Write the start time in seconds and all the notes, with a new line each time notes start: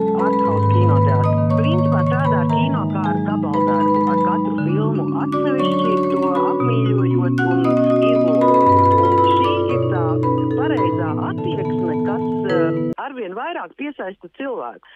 0.00 A4 A5
0.06 G#3 A4 A5
0.19 C#4 B4 B5
0.26 B4 B5
0.31 G#3 B4 B5
0.39 B4 B5
0.45 G#2 B4 B5
0.51 B4 B5
0.57 D#3 B4 B5
0.63 B4 B5
0.69 A#3 B5
0.74 B4 B5
0.81 B4 B5
0.86 D#3 B4
0.91 B5
0.95 C#3 B4 B5
1.01 B4 B5
1.08 D#3 B4 B5
1.15 B4 B5
1.24 A#3 D#5 D#6
1.38 D#3
1.50 A#3 C#5 C#6
1.57 C#5 C#6
1.62 D#3 C#5 C#6
1.72 A#3 C#5 C#6
1.78 C#5 C#6
1.85 D#3 C#5 C#6
1.92 C#5 C#6
1.99 C#3 C#5 C#6
2.07 C#5 C#6
2.11 D#3 C#5 C#6
2.20 C#6
2.25 A#3 B4 B5
2.38 D#3
2.50 E3 A#4 A#5
2.63 G#3
2.77 D#4
2.90 G#3
3.04 F#3 G#4 G#5
3.17 G#3
3.30 D#4
3.43 G#3
3.54 D#4 B4 B5
3.60 B4 B5
3.67 G#3 B4 B5
3.74 B4 B5
3.80 D#4 B4 B5
3.88 B4 B5
3.94 G#3 B4 B5
4.01 B4 B5
4.07 F#3 B4 B5
4.14 G#3 B5
4.18 B4 B5
4.32 D#4
4.45 G#3
4.58 D3
4.69 D4
4.82 F#4
4.95 D4
5.08 C#4
5.21 D4
5.32 F#4 D5 D6
5.47 D4
5.58 F#3 C#5 C#6
5.65 C#5 C#6
5.71 D4 C#5 C#6
5.79 C#5 C#6
5.84 F#4 C#6
5.89 C#5 C#6
5.97 D4 C#5 C#6
6.03 C#5 C#6
6.10 C#4 C#5 C#6
6.17 C#5 C#6
6.23 D4 C#6
6.27 C#5
6.35 F#4 B4 B5
6.48 D4
6.60 B2
6.73 C#4
6.86 F#4
6.98 C#4
7.11 B3
7.25 C#4
7.38 F#4 F#5 F#6
7.51 C#4
7.64 B3 D#5 D#6
7.71 D#5 D#6
7.77 C#4 D#5 D#6
7.84 D#5 D#6
7.90 F#4 D#5 D#6
7.96 D#5 D#6
8.02 C#4 D#6
8.06 D#5 D#6
8.14 B3 D#5 D#6
8.20 D#5 D#6
8.27 C#4 D#5 D#6
8.33 D#5 D#6
8.41 F#4 B4 B5
8.48 B4 B5
8.54 C#4 B4 B5
8.61 B4 B5
8.66 G2 B4 B5
8.72 B5
8.77 F4 B4 B5
8.84 B4 B5
8.90 A4 B4 B5
8.98 B4 B5
9.03 F4 B4 B5
9.12 B4 B5
9.18 E4 B4 B5
9.24 B4 B5
9.31 F4 B4 B5
9.37 B5
9.44 A4 D5 D6
9.57 F4
9.69 B2 C#5 C#6
9.83 D#4
9.95 A4
10.09 D#4
10.23 C#4 B4 B5
10.38 D#4
10.51 A4
10.64 D#4
10.77 A2 B4 B5
10.93 E3
11.08 B3
11.22 E3
11.38 D3 A4 A5
11.44 A4 A5
11.52 E3 A4 A5
11.58 A4 A5
11.65 B3 A4 A5
11.72 A4 A5
11.79 E3 A4 A5
11.86 A4 A5
11.92 B3 A4 A5
11.99 A4 A5
12.06 E3 A4 A5
12.12 A4 A5
12.19 B3 A4 A5
12.25 A5
12.30 A4 A5
12.36 E3 A4 A5
12.50 D3 E4 B4
12.64 E3
12.77 B3